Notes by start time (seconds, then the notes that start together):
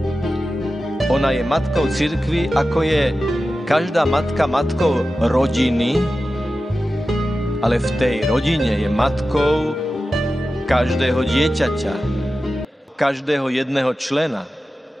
Already playing: F1 C5
0.03 D#4 G4
0.08 G#3
0.22 F3 G#3 D#4 G4
0.60 G#1 F3 G#3 D#4
0.64 G4
0.79 D#4 G4
0.83 G#3
0.99 A#1 A#2 G#3 D4 G4 D5
1.37 A#2 G#3 D4
1.41 G4
1.57 C2
1.75 A#2 G#3 D4 G4 C5
1.93 G#3 D4 G4
2.15 C2
2.32 G#3 D4 G4
2.52 D2 A#4
2.70 G#3 D4 G4
2.89 C2 A#2 G#3 D4 G4
3.21 G4
3.27 A#2 G#3 D4 F4 G4
3.65 A#2 G#3 D4 G4
3.86 G#3 D4 G4
4.04 F1 F3 G#3 D#4 G#4
4.42 F3 G#3 D#4
4.62 D#2
4.80 F2 F3 G#3 D#4 G4 C5
5.00 D#4 G4
5.04 G#3
5.18 D#2
5.37 D#4 G4
5.41 G#3
5.57 A#4
5.76 G#3 D#4 G4
5.94 C2 F3 G#3 D#4 G#4
6.33 F3 G#3 D#4
6.70 G#1 F3 G#3 D#4
6.74 G4
6.89 G#3 D#4 G4
7.07 A#1 A#2 G#3 D4 G#4
7.44 A#2 G#3 D4
7.66 C2
7.83 A#2 G#3 D4 G4 C5
8.01 D4 G4
8.06 G#3
8.22 C2 D5
8.40 D4 G4
8.44 G#3
8.59 D2 C5
8.78 G#3 D4 G4
8.97 C2 A#2 G#3 D4 G4
9.36 A#2 G#3 D4 G4 A#4
9.75 A#2 G#3 D4 G4
9.93 D4 G4
9.97 G#3
10.12 F1 F3 G#3 D#4 G4 D5
10.51 F3 G#3 D#4 G4
10.69 D#2
10.88 F2 F3 G#3 D#4 G4 C5
11.07 D#4 G4
11.11 G#3
11.26 D#2 A#4
11.45 D#4 G4
11.49 G#3
11.66 G#4
11.84 G#3 D#4 G4
12.03 C2 F3 G#3 D#4
12.42 F3 G#3 D#4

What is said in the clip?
ona je matkou cirkvy, ako je každá matka matkou rodiny, ale v tej rodine je matkou každého dieťaťa, každého jedného člena.